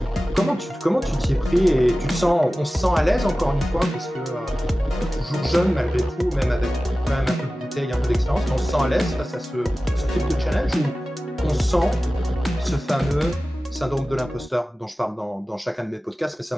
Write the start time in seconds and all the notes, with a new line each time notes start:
Already playing: D#1 D#3 D#4 F4 F#4 A#4
0.05 A#4
0.16 F#3 F4 D#5 F5, kick, closed hi-hat
0.27 A#4
0.37 A#4, snare, closed hi-hat
0.49 F5, cross-stick
0.59 A#4
0.70 F5
0.81 A#4, closed hi-hat
0.92 A#4
1.02 D#1 C#5, closed hi-hat
1.13 A#4, closed hi-hat
1.24 A#4, kick, closed hi-hat
1.35 D#1 B4
1.45 F#3 F4 A#4 D#5
1.56 F5, snare, closed hi-hat
1.67 A#4, closed hi-hat
1.78 D#1
1.89 F#3 F4 A#4 D#5, closed hi-hat
2.00 A#4
2.10 A#4, snare, closed hi-hat
2.21 D#1 F5
2.43 cross-stick
2.53 closed hi-hat
2.75 A#1, kick, cross-stick, closed hi-hat
2.86 closed hi-hat
2.96 D#1 F#5, kick, closed hi-hat
3.08 A#4
3.18 F#3 F4 A#4 D#5
3.29 F#5, closed hi-hat
3.40 D#1 A#4, closed hi-hat
3.51 A#4
3.61 F#3 F4 D#5 F#5, kick, closed hi-hat
3.72 A#4
3.83 A#4, snare, closed hi-hat
3.94 F#5, cross-stick
4.04 A#4
4.15 F#5
4.26 A#4, closed hi-hat
4.37 A#4
4.47 D#1 D#5, closed hi-hat
4.58 A#4, closed hi-hat
4.69 A#4, kick, closed hi-hat
4.80 D#1 C#5
4.90 F#3 F4 A#4 D#5
5.01 B4, snare, closed hi-hat
5.12 A#4, closed hi-hat
5.34 F#3 F4 A#4 D#5, closed hi-hat
5.45 C#2 A#4
5.55 A#4, snare, closed hi-hat
5.66 A#4
5.88 cross-stick
5.99 closed hi-hat
6.20 kick, cross-stick, closed hi-hat
6.31 F#1, closed hi-hat
6.42 B1 B3 C#4 D#5, kick, closed hi-hat
6.53 F#4
6.63 B3 D#4 F#4 C#5
6.74 D#5, closed hi-hat
6.85 B1 F#4, closed hi-hat
6.96 F#4
7.07 B3 D#4 C#5 D#5, kick, closed hi-hat
7.18 F#4
7.28 F#4, snare, closed hi-hat
7.39 D#5, cross-stick
7.50 F#4
7.61 D#5
7.71 F#4, closed hi-hat
7.83 F#4
7.93 B1 B4, closed hi-hat
8.04 F#4, closed hi-hat
8.14 F#4, kick, closed hi-hat
8.26 B1 A#4
8.36 B3 D#4 F#4 C#5
8.47 D#5, snare, closed hi-hat
8.58 F#4, closed hi-hat
8.69 B1
8.79 B3 D#4 F#4 C#5, closed hi-hat
8.91 F#4
9.01 F#4, snare, closed hi-hat
9.12 B1 D#5
9.33 cross-stick
9.44 closed hi-hat
9.66 F#1, kick, cross-stick, closed hi-hat
9.77 closed hi-hat
9.87 B1 C#5, kick, closed hi-hat
9.98 F#4
10.09 B3 D#4 F#4 C#5
10.20 C#5, closed hi-hat
10.30 B1 F#4, closed hi-hat
10.41 F#4
10.52 C#5, kick, closed hi-hat
10.63 F#4
10.74 F#4, snare, closed hi-hat
10.85 C#5, cross-stick
10.95 F#4
11.06 C#5
11.17 F#4, closed hi-hat
11.28 F#4
11.38 B1 A#4, closed hi-hat
11.49 F#4, closed hi-hat
11.60 F#4, kick, closed hi-hat
11.71 B1 G#4
11.81 B3 D#4 F#4 C#5, cross-stick
11.93 B4, snare, closed hi-hat
12.03 F#4, closed hi-hat
12.14 B1
12.25 F#4, closed hi-hat
12.36 B1 F#4
12.46 F#4, snare, closed hi-hat
12.57 D#5
12.68 snare
12.89 snare, closed hi-hat
13.00 B1, snare
13.11 kick, closed hi-hat
13.22 snare, closed hi-hat
13.32 D#2 D#3 A#3 F#4 A#4 C#5, closed hi-hat, sub drop
13.44 D#4
13.54 D#4
13.65 C#5, closed hi-hat
13.76 D#4, closed hi-hat
13.87 D#4
13.97 C#5, closed hi-hat
14.08 D#4
14.19 D#4, closed hi-hat
14.30 C#5
14.40 D#4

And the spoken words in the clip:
Comment tu comment tu t'y es pris et tu te sens, on se sent à l'aise encore une fois parce que euh, euh, toujours jeune malgré tout, même avec quand même un peu de bouteille, un peu d'expérience, mais on se sent à l'aise face à ce, type de challenge où on sent ce fameux syndrome de l'imposteur dont je parle dans, chacun de mes podcasts, mais ça